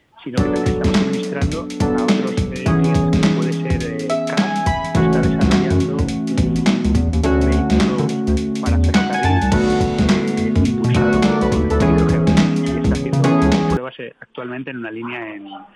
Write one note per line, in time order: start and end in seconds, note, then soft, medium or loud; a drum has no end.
0.37 1.77 F#3 medium
0.37 1.78 B3 medium
0.37 1.78 D4 medium
0.37 1.79 A4 medium
0.37 kick loud
0.37 closed hi-hat medium
0.56 closed hi-hat medium
0.66 kick medium
0.66 closed hi-hat medium
0.84 kick medium
0.84 snare medium
0.84 closed hi-hat soft
0.95 snare loud
0.95 clap medium
0.95 closed hi-hat medium
1.13 closed hi-hat medium
1.23 closed hi-hat medium
1.41 kick medium
1.41 closed hi-hat soft
1.52 closed hi-hat medium
1.70 closed hi-hat medium
1.80 2.66 F#3 medium
1.80 2.65 B3 medium
1.80 2.67 D4 medium
1.80 2.67 A4 medium
1.80 kick medium
1.80 closed hi-hat medium
1.98 closed hi-hat medium
2.09 snare loud
2.09 clap medium
2.09 closed hi-hat medium
2.27 closed hi-hat soft
2.37 kick medium
2.37 closed hi-hat medium
2.56 closed hi-hat soft
2.65 4.90 E3 medium
2.65 4.91 B3 medium
2.65 4.91 C#4 medium
2.65 4.91 G#4 medium
2.65 kick loud
2.65 closed hi-hat medium
2.84 closed hi-hat medium
2.95 kick medium
2.95 closed hi-hat medium
3.13 kick medium
3.13 snare medium
3.13 closed hi-hat medium
3.23 snare loud
3.23 clap medium
3.23 closed hi-hat medium
3.42 closed hi-hat medium
3.52 closed hi-hat medium
3.70 kick medium
3.70 closed hi-hat soft
3.80 closed hi-hat medium
3.99 closed hi-hat soft
4.10 4.36 E5 medium
4.10 closed hi-hat medium
4.27 closed hi-hat medium
4.38 4.64 G#5 medium
4.38 snare loud
4.38 clap medium
4.38 closed hi-hat medium
4.56 closed hi-hat medium
4.66 4.93 B5 medium
4.66 kick medium
4.66 closed hi-hat medium
4.85 closed hi-hat soft
4.95 5.30 F#1 loud
4.95 7.19 E3 medium
4.95 7.20 A3 medium
4.95 7.20 C#4 medium
4.95 7.20 F#4 medium
4.95 kick loud
4.95 closed hi-hat medium
5.13 closed hi-hat medium
5.23 kick medium
5.23 closed hi-hat medium
5.41 5.49 C#2 medium
5.41 kick medium
5.41 snare medium
5.41 closed hi-hat medium
5.52 5.59 F#2 soft
5.52 snare loud
5.52 clap medium
5.52 closed hi-hat medium
5.70 5.78 F#2 loud
5.70 closed hi-hat medium
5.80 closed hi-hat medium
5.99 6.07 F#1 loud
5.99 kick medium
5.99 closed hi-hat soft
6.08 closed hi-hat medium
6.27 closed hi-hat soft
6.38 6.59 A1 medium
6.38 kick loud
6.38 closed hi-hat medium
6.56 closed hi-hat medium
6.66 snare loud
6.66 clap medium
6.66 closed hi-hat medium
6.84 6.92 C#2 loud
6.84 closed hi-hat soft
6.95 7.08 E2 medium
6.95 kick medium
6.95 closed hi-hat medium
7.13 7.21 D#2 loud
7.13 closed hi-hat soft
7.23 7.59 D2 loud
7.23 9.48 D3 medium
7.23 9.48 A3 medium
7.23 9.48 C#4 medium
7.23 9.49 F#4 medium
7.23 closed hi-hat medium
7.41 closed hi-hat medium
7.52 closed hi-hat medium
7.70 7.78 D2 medium
7.70 snare medium
7.70 closed hi-hat medium
7.80 7.88 D3 soft
7.80 snare loud
7.80 clap medium
7.80 closed hi-hat medium
7.98 8.07 D3 loud
7.98 closed hi-hat medium
8.09 closed hi-hat medium
8.27 8.35 D2 medium
8.27 closed hi-hat soft
8.37 closed hi-hat medium
8.55 closed hi-hat medium
8.66 8.88 E2 medium
8.66 closed hi-hat medium
8.84 closed hi-hat medium
8.94 9.12 F#5 medium
8.94 snare loud
8.94 clap medium
8.94 closed hi-hat medium
9.13 9.23 G#5 medium
9.13 closed hi-hat medium
9.23 9.37 F#2 medium
9.23 9.51 A5 medium
9.23 closed hi-hat medium
9.42 9.50 C2 medium
9.42 closed hi-hat medium
9.52 9.74 B1 loud
9.52 10.28 D3 medium
9.52 10.29 A3 medium
9.52 10.29 B3 medium
9.52 10.29 F#4 medium
9.52 kick loud
9.52 closed hi-hat medium
9.52 crash medium
9.70 closed hi-hat medium
9.80 kick loud
9.80 closed hi-hat medium
9.98 10.06 D2 loud
9.98 kick medium
9.98 snare medium
9.98 closed hi-hat medium
10.09 snare loud
10.09 clap medium
10.09 closed hi-hat medium
10.28 closed hi-hat medium
10.37 10.45 F#2 soft
10.37 closed hi-hat medium
10.56 10.64 F#2 medium
10.56 kick medium
10.56 closed hi-hat soft
10.65 10.73 B2 soft
10.65 closed hi-hat medium
10.84 10.92 B2 medium
10.84 closed hi-hat medium
10.94 11.50 D3 medium
10.94 11.50 A3 medium
10.94 11.51 B3 medium
10.94 11.24 F#4 loud
10.94 kick loud
10.94 closed hi-hat medium
11.13 11.21 B1 medium
11.13 closed hi-hat medium
11.23 11.41 A4 medium
11.23 11.41 D5 medium
11.23 snare loud
11.23 clap medium
11.23 closed hi-hat medium
11.41 11.49 B1 loud
11.41 11.69 F#4 medium
11.41 11.69 B4 medium
11.41 closed hi-hat medium
11.52 11.66 D#2 medium
11.52 kick medium
11.52 closed hi-hat medium
11.70 11.78 D2 medium
11.70 11.98 E4 medium
11.70 11.97 A4 medium
11.70 closed hi-hat medium
11.80 12.02 C#2 loud
11.80 12.57 E3 medium
11.80 12.57 B3 medium
11.80 12.57 C#4 medium
11.80 12.57 G#4 medium
11.80 kick loud
11.80 closed hi-hat medium
11.98 closed hi-hat medium
12.09 kick loud
12.09 closed hi-hat medium
12.27 12.35 C#2 medium
12.27 kick medium
12.27 snare medium
12.27 closed hi-hat medium
12.37 snare loud
12.37 clap medium
12.37 closed hi-hat medium
12.56 closed hi-hat medium
12.66 12.74 C#2 soft
12.66 closed hi-hat medium
12.84 12.92 C#2 medium
12.84 kick medium
12.84 closed hi-hat soft
12.95 13.02 C#3 soft
12.95 closed hi-hat medium
13.12 13.21 C#3 loud
13.12 closed hi-hat medium
13.23 13.77 E3 medium
13.23 13.77 B3 medium
13.23 13.77 C#4 medium
13.23 13.77 G#4 loud
13.23 closed hi-hat medium
13.41 13.49 C#2 medium
13.41 closed hi-hat medium
13.52 13.59 B1 soft
13.52 snare loud
13.52 clap medium
13.52 closed hi-hat medium
13.70 13.77 B1 medium
13.70 closed hi-hat medium